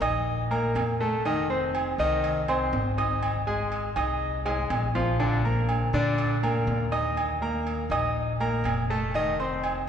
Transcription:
0.01 0.71 A#1 medium
0.01 0.42 D#4 medium
0.01 0.42 D#5 medium
0.01 0.42 D#6 medium
0.01 low agogo loud
0.51 0.91 A#3 medium
0.51 0.91 A#4 medium
0.51 0.92 A#5 medium
0.51 low agogo medium
0.75 1.93 F1 medium
0.75 low timbale medium
0.75 low agogo loud
1.00 1.21 A3 medium
1.00 1.21 A4 medium
1.00 1.21 A5 medium
1.25 1.45 D#3 medium
1.25 1.46 D#4 medium
1.25 1.46 D#5 medium
1.25 low agogo medium
1.50 1.90 C4 medium
1.50 1.90 C5 medium
1.50 1.91 C6 medium
1.75 low agogo loud
1.98 2.69 C2 medium
1.98 2.40 D#3 loud
1.98 2.40 D#4 medium
1.98 2.40 D#5 medium
2.24 low agogo medium
2.48 2.89 C4 medium
2.48 2.89 C5 medium
2.48 2.90 C6 medium
2.48 low agogo loud
2.73 3.90 G#1 loud
2.73 low timbale medium
2.98 3.38 D#4 medium
2.98 3.39 D#5 medium
2.98 3.39 D#6 medium
2.98 low agogo medium
3.23 low agogo loud
3.47 3.88 G#3 medium
3.47 3.88 G#4 medium
3.47 3.88 G#5 medium
3.72 low agogo medium
3.96 4.67 C2 loud
3.96 4.37 D#4 medium
3.96 4.37 D#5 medium
3.96 4.37 D#6 medium
3.96 low agogo loud
4.45 4.86 G#3 medium
4.45 4.86 G#4 medium
4.45 4.86 G#5 medium
4.45 high timbale medium
4.45 low agogo medium
4.70 5.87 A#1 medium
4.70 low timbale medium
4.70 low agogo loud
4.95 5.15 F3 medium
4.95 5.15 F4 medium
4.95 5.16 F5 medium
4.95 low timbale medium
5.19 5.40 D3 medium
5.19 5.40 D4 medium
5.19 5.40 D5 medium
5.19 low agogo medium
5.44 5.85 A#3 medium
5.44 5.85 A#4 medium
5.44 5.85 A#5 medium
5.69 low agogo loud
5.93 6.64 A#2 medium
5.93 6.34 D3 medium
5.93 6.34 D4 medium
5.93 6.35 D5 loud
6.18 low agogo medium
6.43 6.84 A#3 medium
6.43 6.84 A#4 medium
6.43 6.84 A#5 medium
6.43 low agogo loud
6.67 7.84 D#2 loud
6.67 low timbale medium
6.92 7.33 D#4 medium
6.92 7.33 D#5 medium
6.92 7.33 D#6 medium
6.92 low agogo medium
7.17 low agogo loud
7.42 7.82 A#3 medium
7.42 7.82 A#4 medium
7.42 7.83 A#5 medium
7.67 low agogo medium
7.90 8.60 A#1 loud
7.90 8.31 D#4 medium
7.90 8.32 D#5 medium
7.90 8.32 D#6 medium
7.90 low agogo loud
8.40 8.81 A#3 medium
8.40 8.81 A#4 medium
8.40 8.81 A#5 medium
8.40 low agogo medium
8.64 9.81 F1 medium
8.64 low timbale medium
8.64 low agogo loud
8.90 9.10 A3 medium
8.90 9.10 A4 medium
8.90 9.10 A5 medium
9.14 9.35 D#3 medium
9.14 9.35 D#4 medium
9.14 9.35 D#5 medium
9.14 low agogo medium
9.39 9.80 C4 medium
9.39 9.80 C5 medium
9.39 9.80 C6 medium
9.64 low agogo loud

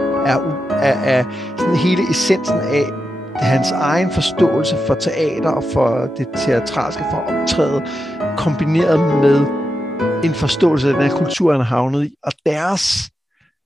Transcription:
0.00 0.73 C#2 medium
0.00 0.67 G#3 soft
0.00 0.67 C#4 soft
0.00 0.67 E4 medium
0.00 0.73 B4 medium
0.00 0.70 C#5 medium
0.10 0.66 G#5 soft
0.10 0.68 C#6 soft
0.16 0.70 E6 soft
0.70 1.57 G#2 medium
0.70 1.59 D#5 medium
1.58 2.45 G#3 medium
1.58 2.46 B3 medium
1.58 2.46 D#4 medium
1.58 2.49 B4 loud
2.48 3.39 A2 medium
2.48 3.34 D#5 loud
3.35 3.42 F#5 medium
3.42 4.34 F#3 soft
3.42 4.34 C#4 soft
3.42 4.34 F#4 medium
3.42 4.37 E5 medium
4.37 5.33 A2 medium
4.37 6.02 C#5 medium
5.36 6.30 A3 soft
5.36 6.31 C#4 soft
5.36 6.31 E4 soft
6.33 7.25 C#2 medium
6.33 6.97 E5 medium
6.96 7.28 G#5 medium
7.28 8.16 G#3 soft
7.28 8.16 B3 soft
7.28 8.16 E4 soft
7.28 8.19 E5 medium
8.20 9.08 G#2 medium
8.20 8.80 D#5 medium
8.79 8.94 C#5 medium
8.95 9.10 A4 medium
9.10 9.96 G#3 soft
9.10 9.97 B3 soft
9.10 9.97 D#4 medium
9.10 10.00 G#4 medium
9.99 10.91 A2 medium
9.99 10.93 B4 medium
10.93 11.34 E3 soft
10.93 11.34 C#4 soft
10.93 11.34 F#4 medium
10.93 11.34 C#5 medium

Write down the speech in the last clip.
er, er, er sådan hele essensen af hans egen forståelse for teater og for det teatralske, for optræde, kombineret med en forståelse af den her kultur, han har havnet i, og deres,